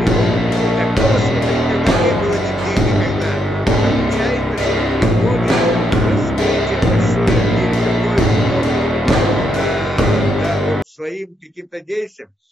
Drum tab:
CC |x-x-x-x-x-x-x-x-|x-x-x-x-x-x-x-x-|x-x-x-x-x-x-x-x-|
SD |--------o--o----|--------o-------|--------o-------|
BD |o---o---o---o---|o-----o---o---o-|o---o---o---o---|